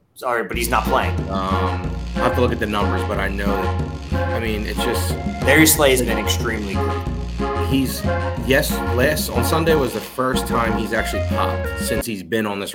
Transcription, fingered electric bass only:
0.53 0.92 A#1 medium
1.03 1.18 F2 medium
1.18 1.44 C#2 medium
1.50 1.77 F2 medium
1.84 2.23 A#1 medium
2.32 2.49 F2 medium
2.49 2.75 C#2 medium
2.82 3.08 F2 medium
3.15 3.54 A#1 medium
3.64 3.81 F2 medium
3.81 4.06 C#2 medium
4.12 4.38 F2 medium
4.45 4.85 A#1 medium
4.95 5.11 F2 medium
5.11 5.37 C#2 medium
5.43 5.69 F2 medium
5.76 6.15 A#1 loud
6.25 6.41 F2 medium
6.41 6.67 C#2 medium
6.74 7.00 F2 medium
7.06 7.46 A#1 medium
7.55 7.71 F2 medium
7.71 7.98 C#2 medium
8.05 8.31 F2 medium
8.37 8.77 A#1 medium
8.86 9.02 F2 medium
9.02 9.29 C#2 medium
9.35 9.61 F2 medium
9.68 9.80 A#1 loud
10.33 10.46 A#1 medium
10.50 10.62 A#1 medium
10.66 10.78 A#1 medium
10.99 11.12 A#1 medium
11.15 11.65 F2 medium
11.65 11.91 C#2 medium
11.97 12.01 A#1 medium

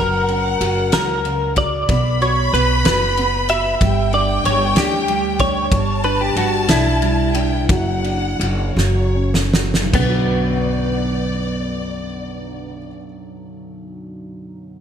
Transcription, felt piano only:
0.00 0.91 F#3 medium
0.28 1.53 C#4 medium
0.60 1.55 F#4 medium
0.93 1.86 F#3 medium
1.25 1.87 C#3 medium
1.57 1.88 F#4 medium
1.88 2.51 B3 medium
2.21 2.83 F#4 medium
2.53 3.16 B3 medium
2.85 3.48 F#4 medium
3.17 3.79 B3 medium
3.49 3.80 F#4 medium
3.81 4.44 G3 medium
4.13 4.75 D4 medium
4.45 5.07 G3 medium
4.77 5.38 D4 medium
5.08 5.70 G3 medium
5.40 5.71 D4 medium
5.72 6.35 G3 medium
6.05 6.68 D4 medium
6.37 7.01 G3 medium
6.70 7.34 D4 medium
7.02 7.67 G3 medium
7.36 7.68 D4 medium
7.70 8.38 F#3 medium
8.04 8.74 D4 medium
8.40 8.75 F#3 medium
8.76 9.52 F#3 medium
9.14 9.91 C#4 medium
9.53 9.92 F#3 medium
9.81 12.79 B1 medium
9.90 12.87 F#2 medium
9.99 12.96 D3 medium
10.08 13.05 F#3 medium

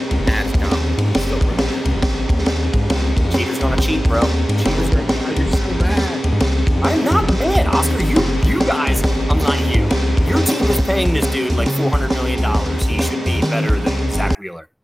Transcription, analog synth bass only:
0.10 0.17 C#2 loud
0.18 0.26 F#1 medium
0.27 0.49 G#1 loud
0.54 0.68 D#2 medium
0.71 0.93 D#2 loud
0.97 1.12 G#2 medium
1.15 1.37 F#1 loud
1.41 1.49 G#1 loud
1.50 1.68 A#1 medium
1.85 1.92 C#2 loud
1.93 2.01 F#1 medium
2.02 2.25 G#1 loud
2.29 2.43 D#2 medium
2.46 2.68 D#2 medium
2.73 2.87 G#2 loud
2.90 3.12 C#2 loud
3.16 3.24 D#2 loud
3.25 3.43 F2 medium
3.61 3.68 C#2 medium
3.69 3.76 F#1 medium
3.78 4.00 G#1 loud
4.05 4.19 D#2 medium
4.22 4.44 D#2 medium
4.48 4.63 G#2 loud
4.65 4.88 F#1 loud
4.92 4.99 G#1 loud
5.01 5.19 A#1 medium
5.36 5.43 C#2 loud
5.45 5.52 F#1 medium
5.53 5.75 G#1 loud
5.80 6.05 D#2 loud
6.24 6.31 D#2 medium
6.32 6.39 G#2 medium
6.40 6.63 C#2 loud
6.67 6.74 D#2 medium
6.75 6.94 F2 medium
7.10 7.18 F2 loud
7.19 7.27 F#1 medium
7.29 7.51 G#1 loud
7.55 7.69 D#2 loud
7.72 7.94 D#2 loud
7.99 8.13 G#1 medium
8.16 8.38 F#1 loud
8.43 8.50 G#1 loud
8.51 8.69 A#1 medium
8.87 8.94 C2 loud
8.96 9.02 F#1 medium
9.04 9.26 G#1 loud
9.30 9.44 D#2 medium
9.48 9.70 D#2 medium
9.74 9.88 G#2 medium
9.91 10.13 C#2 loud
10.17 10.25 D#2 medium
10.27 10.45 F2 medium
10.62 10.69 C#2 medium
10.70 10.77 C2 medium
10.79 11.01 C#2 loud
11.14 11.32 C#2 loud
11.49 11.56 D#2 medium
11.58 11.65 C#2 medium
11.66 11.88 C#3 loud
11.93 12.07 G#1 medium
12.11 12.33 C2 medium
12.38 12.52 C#2 medium
12.55 12.77 D#2 loud
12.90 13.08 D#2 medium
13.26 13.33 F2 medium
13.35 13.41 D#2 medium
13.43 13.65 D#3 loud
13.69 13.83 A#1 medium
13.87 14.09 C#2 loud
14.14 14.35 G#1 loud

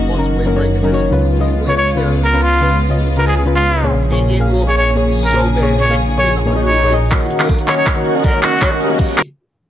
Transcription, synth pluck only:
0.00 0.15 F#3 medium
0.00 0.15 C#4 medium
0.00 0.16 D#4 medium
0.00 0.16 D#5 medium
0.17 0.22 F#3 medium
0.17 0.23 C#4 medium
0.17 0.23 D#4 medium
0.17 0.23 A#4 medium
0.45 0.53 F#3 medium
0.45 0.53 C#4 medium
0.45 0.54 D#4 medium
0.45 0.54 A#4 loud
0.54 0.81 F#3 medium
0.54 0.81 C#4 medium
0.54 0.81 D#4 medium
0.54 0.82 C#5 medium
0.83 0.88 F#3 medium
0.83 0.88 C#4 medium
0.83 0.89 D#4 medium
0.83 0.89 A#4 loud
0.92 1.09 F#3 loud
0.92 1.09 C#4 medium
0.92 1.10 D#4 medium
0.92 1.10 C#5 loud
1.11 1.37 C#3 medium
1.11 1.37 C#4 medium
1.11 1.38 F4 medium
1.11 1.38 B4 loud
1.39 1.65 C#3 medium
1.39 1.65 C#4 medium
1.39 1.66 F4 medium
1.39 1.66 D#5 medium
1.67 1.72 C#3 medium
1.67 1.73 C#4 medium
1.67 1.73 F4 medium
1.67 1.73 B4 medium
1.95 2.03 C#3 medium
1.95 2.04 C#4 medium
1.95 2.04 F4 medium
1.95 2.04 B4 loud
2.33 2.59 C#3 medium
2.33 2.59 C#4 medium
2.33 2.60 F4 medium
2.33 2.60 B4 medium
2.61 2.87 C#3 medium
2.61 2.87 C#4 medium
2.61 2.88 F4 medium
2.61 2.88 B4 medium
2.89 3.15 C#3 medium
2.89 3.15 C#4 medium
2.89 3.16 F4 medium
2.89 3.16 D#5 medium
3.17 3.22 C#3 medium
3.17 3.23 C#4 medium
3.17 3.23 F4 medium
3.17 3.23 B4 medium
3.45 3.53 C#3 medium
3.45 3.54 C#4 medium
3.45 3.54 F4 medium
3.45 3.54 B4 loud
3.82 4.09 A#2 medium
3.82 4.09 A#3 medium
3.82 4.09 G#4 medium
3.82 4.10 C#5 medium
4.11 4.37 A#2 medium
4.11 4.37 A#3 medium
4.11 4.38 G#4 medium
4.11 4.38 C#5 loud
4.39 4.65 A#2 medium
4.39 4.65 A#3 medium
4.39 4.66 G#4 medium
4.39 4.66 F5 medium
4.67 4.72 A#2 medium
4.67 4.73 A#3 medium
4.67 4.73 G#4 medium
4.67 4.73 C#5 medium
4.95 5.03 A#2 medium
4.95 5.04 A#3 medium
4.95 5.04 G#4 medium
4.95 5.04 C#5 loud
5.32 5.59 A#2 medium
5.32 5.59 A#3 medium
5.32 5.59 G#4 medium
5.32 5.60 C#5 medium
5.60 5.87 A#2 medium
5.60 5.87 A#3 medium
5.60 5.88 G#4 medium
5.60 5.88 C#5 loud
5.89 6.15 A#2 medium
5.89 6.15 A#3 medium
5.89 6.16 G#4 medium
5.89 6.16 F5 medium
6.17 6.22 A#2 medium
6.17 6.23 A#3 medium
6.17 6.23 G#4 medium
6.17 6.23 C#5 medium
6.45 6.53 A#2 loud
6.45 6.53 A#3 medium
6.45 6.54 G#4 medium
6.45 6.54 C#5 loud
6.54 6.81 A#2 medium
6.54 6.81 A#3 medium
6.54 6.81 G#4 medium
6.54 6.82 D#5 medium
6.82 6.88 A#2 loud
6.82 6.88 A#3 medium
6.82 6.89 G#4 medium
6.82 6.89 C#5 loud
6.92 7.09 A#2 medium
6.92 7.09 A#3 medium
6.92 7.09 G#4 medium
6.92 7.10 D#5 loud
7.11 7.37 D#3 medium
7.11 7.37 A#3 medium
7.11 7.38 F#4 medium
7.11 7.38 C#5 medium
7.39 7.65 D#3 medium
7.39 7.65 A#3 medium
7.39 7.66 F#4 medium
7.39 7.66 F5 medium
7.67 7.72 D#3 medium
7.67 7.73 A#3 medium
7.67 7.73 F#4 medium
7.67 7.73 C#5 medium
7.95 8.03 D#3 loud
7.95 8.04 A#3 medium
7.95 8.04 F#4 medium
7.95 8.04 C#5 loud
8.32 8.59 D#3 medium
8.32 8.59 A#3 medium
8.32 8.60 F#4 medium
8.32 8.60 C#5 loud
8.61 8.87 D#3 medium
8.61 8.87 A#3 medium
8.61 8.88 F#4 medium
8.61 8.88 C#5 loud
8.89 9.15 D#3 medium
8.89 9.15 A#3 medium
8.89 9.16 F#4 medium
8.89 9.16 F5 medium
9.17 9.22 D#3 medium
9.17 9.22 A#3 medium
9.17 9.22 F#4 medium
9.17 9.22 C#5 medium

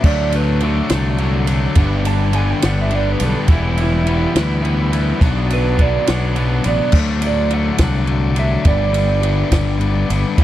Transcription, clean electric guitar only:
0.05 0.33 D5 loud
0.36 0.62 B4 loud
0.62 0.90 F#4 loud
2.07 2.34 A5 loud
2.36 2.50 G#5 medium
2.50 2.63 G5 medium
2.66 2.78 F#5 medium
2.81 2.95 E5 medium
2.95 3.10 D5 medium
3.10 3.25 B4 medium
3.25 3.40 A4 medium
3.40 3.52 F#4 loud
3.52 3.79 E4 loud
3.82 4.36 E4 loud
5.53 5.80 B4 loud
5.81 6.08 D5 medium
6.10 6.65 F#5 medium
6.68 6.95 D5 loud
7.26 7.54 D5 medium
7.54 7.82 F#5 loud
7.83 8.39 F#5 loud
8.39 8.66 E5 loud
8.68 10.07 D5 medium

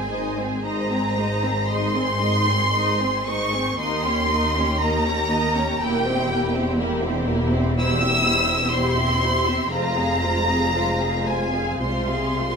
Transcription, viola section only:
0.00 0.11 C4 soft
0.11 0.38 G#3 medium
0.11 0.37 D#4 soft
0.38 0.64 C4 medium
0.65 0.89 G#3 medium
0.65 0.89 D#4 medium
0.91 1.16 C4 soft
1.17 1.42 G#3 medium
1.17 1.42 D#4 medium
1.43 1.69 C4 medium
1.70 1.93 G#3 medium
1.70 1.93 D#4 medium
1.96 2.21 C4 soft
2.21 2.47 G#3 medium
2.21 2.47 D#4 medium
2.48 2.74 C4 medium
2.75 2.99 G#3 medium
2.75 2.99 D#4 medium
3.01 3.27 C4 medium
3.28 3.53 G#3 medium
3.28 3.53 D#4 medium
3.54 3.80 C4 medium
3.81 4.04 A#3 medium
3.81 4.04 D#4 medium
4.05 4.31 C#4 medium
4.32 4.56 A#3 medium
4.32 4.56 D#4 medium
4.57 4.82 C#4 medium
4.82 5.05 A#3 medium
4.82 5.05 D#4 medium
5.07 5.31 C#4 medium
5.31 5.56 A#3 medium
5.31 5.56 D#4 medium
5.57 5.81 C#4 medium
5.81 6.03 A#3 medium
5.81 6.03 G4 medium
6.06 6.30 C4 medium
6.06 6.30 E4 medium
6.29 6.54 A#3 medium
6.29 6.54 G4 medium
6.55 6.79 C4 medium
6.55 6.79 E4 medium
6.80 7.02 A#3 medium
6.80 7.02 G4 medium
7.03 7.28 C4 medium
7.03 7.28 E4 medium
7.28 7.53 A#3 medium
7.28 7.53 G4 medium
7.53 7.77 C4 medium
7.53 7.76 E4 medium
7.77 7.99 E4 medium
7.77 7.99 G4 medium
8.00 8.24 C4 medium
8.00 8.23 E4 medium
8.24 8.47 E4 medium
8.24 8.48 G4 medium
8.49 8.72 C4 medium
8.49 8.71 E4 medium
8.72 8.95 E4 medium
8.72 8.95 G4 medium
8.97 9.21 C4 medium
8.97 9.21 E4 medium
9.22 9.46 E4 medium
9.22 9.46 G4 medium
9.47 9.71 C4 medium
9.47 9.72 E4 medium
9.72 9.95 G#3 medium
9.72 9.95 F4 medium
9.96 10.21 C4 medium
9.96 10.21 G#4 medium
10.22 10.48 G#3 medium
10.22 10.47 F4 medium
10.48 10.74 C4 medium
10.48 10.73 G#4 medium
10.74 10.98 G#3 medium
10.74 10.98 F4 medium
11.00 11.27 C4 soft
11.00 11.27 G#4 soft
11.27 11.54 G#3 soft
11.27 11.54 F4 medium
11.53 11.81 C4 soft
11.53 11.82 G#4 medium
11.81 12.08 G#3 medium
11.81 12.08 F4 medium
12.10 12.39 C4 soft
12.10 12.39 G#4 soft
12.39 12.56 G#3 medium
12.39 12.56 F4 medium

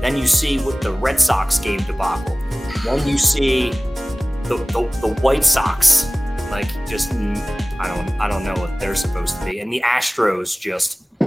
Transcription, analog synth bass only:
0.22 0.29 C2 medium
0.58 0.66 G1 loud
0.70 0.78 C2 medium
1.06 1.14 C2 loud
1.18 1.26 C2 medium
1.54 1.62 A#1 medium
1.67 1.74 A#1 medium
1.91 1.99 A#1 medium
2.15 2.23 A#1 medium
2.51 2.59 A#2 medium
2.64 2.71 A#1 medium
3.00 3.08 A#1 loud
3.12 3.20 A#1 medium
3.48 3.56 A#1 medium
3.60 3.68 A#1 medium
3.85 3.92 A#1 medium
4.09 4.16 A#1 medium
4.45 4.53 A#2 medium
4.57 4.65 A#1 medium
4.93 5.01 A#1 medium
5.05 5.13 A#1 medium
5.41 5.49 D#1 medium
5.54 5.61 D#1 medium
5.78 5.86 D#1 medium
6.02 6.10 D#1 medium
6.38 6.46 D#2 medium
6.51 6.58 D#1 medium
6.87 6.95 D#1 loud
6.99 7.07 D#1 medium
7.35 7.43 D#1 medium
7.47 7.55 D#1 medium
7.72 7.79 D#1 medium
7.96 8.03 D#1 medium
8.32 8.40 D#2 medium
8.44 8.52 D#1 medium
8.80 8.88 D#1 medium
8.93 9.00 D#1 medium
9.29 9.37 F1 medium
9.41 9.49 F1 medium

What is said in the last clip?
Then you see what the Red Sox game debacle. Then you see the the, the White Sox like just I don't I don't know what they're supposed to be, and the Astros just.